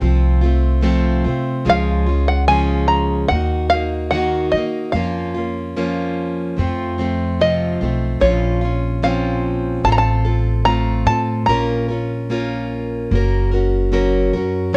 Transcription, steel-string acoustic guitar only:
0.01 F3 A3 C4 F4
0.41 A3 C4 F4
0.81 C3 F3 A3 C4 F4
1.24 A3 C4 F4
1.65 C#3 F3 G#3 C#4 F4
2.06 G#3 C#4 F4
2.48 C#3 F3 G#3 C#4 F4
3.29 D#3 A#3 D#4 F#4
3.71 A#3 D#4 F#4
4.12 D#3 A#3 D#4 F#4
4.54 A#3 D#4 F#4
4.94 F3 A#3 C#4 F4
5.34 A#3 C#4 F4
5.76 F3 A#3 C#4 F4
6.57 F3 A3 C4 F4
6.98 F3 A3 C4 F4
7.40 F2 C3 F3 A3 C4 F4
7.81 F3 A3 C4 F4
8.20 A#2 F3 C#4 F4
8.61 C#4 F4
9.03 A#2 F3 C4 C#4 F4
9.84 A3 C4 F4 A4
10.25 C4 F4 A4
10.65 A3 C4 F4
11.06 C4 F4 A4
11.48 A#2 A#3 C#4 F4 A#4
11.88 C#4 F4 A#4
12.30 A#2 A#3 C#4 F4 A#4
13.12 A#3 C#4 F#4 A#4
13.51 C#4 F#4 A#4
13.92 F#3 A#3 C#4 F#4 A#4
14.33 C#4 F#4 A#4
14.73 F#3

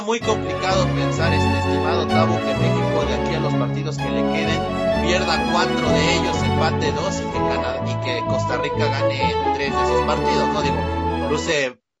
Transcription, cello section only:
0.23 F#2
0.70 C#3
1.18 F#2
1.64 F#2
2.09 A2
2.56 B2
3.04 C#3
3.99 C#3
4.47 F#2
4.94 D2
5.40 D2
5.86 E2
6.34 F#2
6.83 E2
7.32 E2
7.82 A2
8.28 G#2
8.75 A2
9.21 E2
9.67 D2
10.62 E2

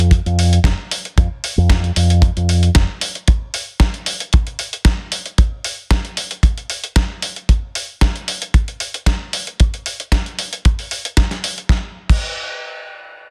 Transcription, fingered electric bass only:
Already playing: F2
0.26 F2
0.64 F1
1.17 F2
1.58 F2
1.96 F2
2.37 F2
2.76 F1

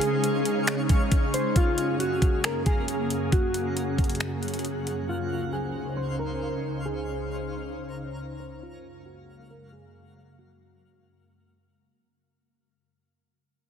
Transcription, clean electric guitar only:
Already playing: G#4
1.34 C5
1.57 F4
2.00 F#4
2.45 A#4
2.66 G#4
3.33 F#4
5.09 F4
5.53 G#4
5.97 C5
6.19 A#4
6.85 G#4
8.40 C5
8.63 F4
9.06 F#4
9.51 A#4
9.72 G#4
10.39 F#4

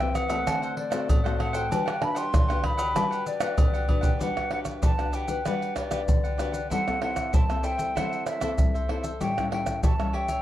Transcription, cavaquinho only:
0.00 B4 C5 E5
0.13 muted cavaquinho stroke
0.28 B4 C5 E5
0.46 D4 A4 C5 F#5
0.62 A4 C5 F#5
0.90 A4 C5 F#5
1.24 A4 C5 F#5
1.38 D4 A4 C5 F#5
1.53 A4 C5 F#5
1.69 D4 G4 B4 F#5
1.86 G4 B4 F#5
2.00 muted cavaquinho stroke
2.15 G4 B4 F#5
2.32 D4 G4 B4 F#5
2.48 G4 B4 F#5
2.77 G4 B4 F#5
2.95 D4 G4 B4 F#5
3.11 G4 B4 F#5
3.40 G4 B4 F#5
3.74 G4 B4 F#5
3.88 D4 G4 B4 F#5
4.01 G4 B4 F#5
4.19 D4 G4 B4 F#5
4.50 D4 G4 B4 F#5
4.82 D4 G4 B4 F#5
4.98 G4 B4 F#5
5.12 D4 G4 B4 F#5
5.27 G4 B4 F#5
5.45 D4 G4 B4 F#5
5.76 D4 G4 B4 F#5
5.90 D4 G4 B4 F#5
6.24 G4 B4 F#5
6.37 D4 G4 B4 F#5
6.52 G4 B4 F#5
6.70 E4 A4 C5 E5
7.01 E4 A4 C5 E5
7.33 E4 A4 C5 E5
7.49 A4 C5 E5
7.63 E4 A4 C5 E5
7.77 A4 C5 E5
7.95 E4 A4 C5 E5
8.25 E4 A4 C5 E5
8.40 E4 A4 C5 E5
8.74 A4 C5 E5
8.88 E4 A4 C5 E5
9.03 A4 C5 E5
9.20 G4 A4 C#5 E5
9.51 G4 A4 C#5 E5
9.84 G4 A4 C#5 E5
9.99 A4 C#5 E5
10.13 G4 A4 C#5 E5
10.28 A4 C#5 E5

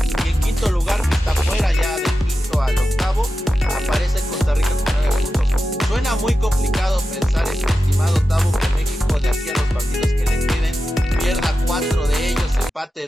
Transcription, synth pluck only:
1.74 F#4
1.83 F#4
1.97 F#4
2.67 A4
2.77 A4
3.61 F#4
3.70 F#4
9.24 F#4
9.33 F#4
9.47 F#4
9.56 F#4
9.94 G#4
10.03 G#4
10.26 F#4
10.97 F#4
11.11 F#4
11.82 G#4
11.91 G#4

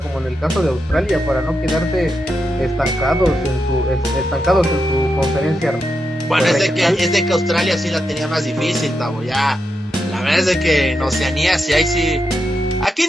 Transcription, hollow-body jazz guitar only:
2.29 F#3 C4 F4
3.26 F#3 C4 F4
4.65 D#3 C#4 G4 C5
8.57 D#3 C#4 G4 C5
9.94 F#3 C4 F4
12.31 F#3 C4

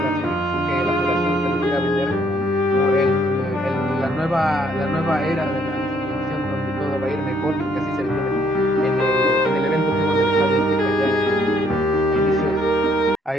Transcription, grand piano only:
Already playing: G2 D3 D#3 G3 A#3
0.23 F2
0.54 D3
0.84 G#3
1.15 F3
1.47 D#3
1.77 F3
2.09 G2
2.41 G3
2.72 G3 C4
3.05 G2
3.39 F3
3.73 G3 B3
4.06 C2
4.40 G2
4.75 G3
5.09 D#3
5.44 D3
5.77 D#3
6.10 C2
6.43 G2
6.77 G3
7.09 D#3
7.43 D3
7.76 D#3
8.08 C2
8.31 D#3
8.55 G3
8.77 D#4
9.00 G4
9.24 D#4
9.46 G3
9.69 D#3
9.91 G2
10.13 D#3
10.36 G3
10.58 D#4
10.82 G4
11.05 D#4
11.26 G3
11.48 D#3
11.70 D#2
11.93 D#3
12.16 G3
12.39 D#4
12.61 G4
12.84 D#4
13.07 G3

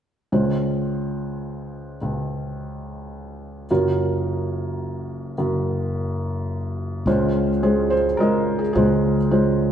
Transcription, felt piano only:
0.32 C#2 C#3 G#3 C#4 F4 C5
2.01 C#2 C#3
3.71 F#1 F#2 F#3 C#4 F4 A#4
5.38 F#1 F#2
7.07 C#2 C#3 G#3 C#4 F4 C5
7.63 G#3 C#4 F4 G#4 C5
7.90 C5
8.17 G#3 C#4 F4 A#4 D#5
8.59 G#4
8.73 C#2 C#3 G#3 C#4 F4 G#4 C5
9.31 G#3 C#4 F4 C5

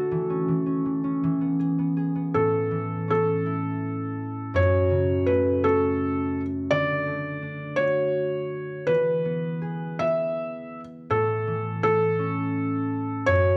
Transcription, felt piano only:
Already playing: A4
2.34 A4
3.10 A4
4.56 C#5
5.26 B4
5.64 A4
6.71 D5
7.76 C#5
8.87 B4
9.99 E5
11.11 A4
11.83 A4
13.26 C#5

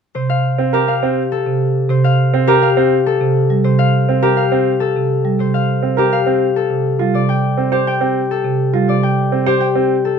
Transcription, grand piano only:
0.58 C4
0.73 A#4
1.03 C4
2.34 C4
2.48 A#4
2.77 C4
4.09 C4
4.23 A#4
4.52 C4
5.82 C4
5.97 A#4
6.26 C4
6.99 F4
7.57 C4
7.72 C5
8.01 C4
8.73 F4
9.32 C4
9.46 C5
9.75 C4

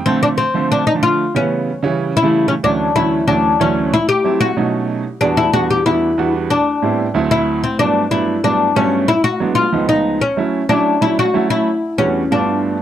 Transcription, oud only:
0.06 C4
0.23 D4
0.38 C4
0.72 D4
0.87 D#4
1.03 F4
1.36 C#4
2.17 E4
2.48 C#4
2.64 D4
2.96 E4
3.28 D4
3.61 C#4
3.94 E4
4.09 G4
4.41 F#4
5.21 D4
5.37 E4
5.53 F#4
5.70 G4
5.86 E4
6.50 D4
7.31 E4
7.63 C4
7.79 D4
8.11 E4
8.44 D4
8.76 C#4
9.08 E4
9.24 F#4
9.55 F4
9.89 D#4
10.21 C#4
10.69 D4
11.02 E4
11.19 F#4
11.50 E4
11.98 C#4
12.32 D4

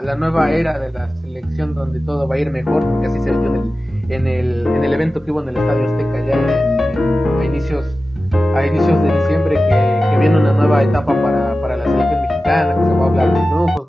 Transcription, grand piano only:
0.36 G#3 C#4 F4 A#4
2.67 G#3 C#4 F4 A#4
3.29 G#3 C#4 F4 A#4
4.65 A3 D#4 F4 C5
5.56 D#4 G#4 C5
6.32 D#3 C4 C#4 G#4 C#5
6.48 D#5
6.79 C#5
6.96 D#4 E4 A#4
7.24 E3 A#3 C4 G#4
8.33 D#4 G#4 C5
8.78 D#3 G#3 C4 F4
9.09 G#4 C#5
9.55 D#5
9.71 A#4 C5 F5
10.01 A#4 C5 F#5
10.15 F3 A#3 C4 F#4
10.61 F3 A#3 C4 F#4
11.08 C#3 G#3 C4 F4 G#4 C#5
11.85 C#3 G#3 C4 F4 D#5
12.00 F5
12.30 D#5
12.45 A4 C5 F5
12.76 D#3 F#3 A3 F4
13.20 D#3 F#3 A3 F4 F#5
13.35 A5
13.68 F#5

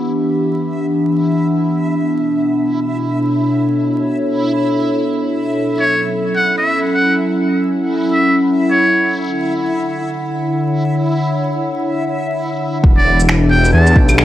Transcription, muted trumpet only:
5.80 C#5
6.35 F#5
6.58 E5
6.94 F#5
8.13 E5
8.71 C#5
12.97 D5
13.50 G5
13.73 A5

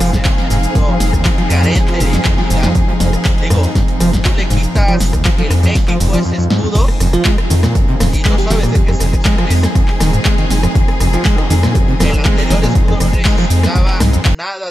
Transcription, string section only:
Already playing: F3 C4 D#4 G#4
6.76 F3 C4 D#4 G#4

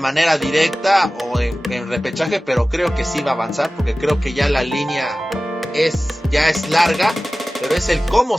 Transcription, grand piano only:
Already playing: F3 F4 A4 E5
0.40 A#3 F4 A4
0.45 D5
2.85 F3 F4 A4
2.90 E5
4.71 C5 A5
4.88 G5
5.02 C5 A5
5.19 E5 C6
5.30 A#3 F4 A4
5.35 D5
7.75 F3 F4 A4
7.80 E5

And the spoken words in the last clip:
manera directa o en, repechaje, pero creo que sí va a avanzar porque creo que ya la línea es, ya es larga, pero es el cómo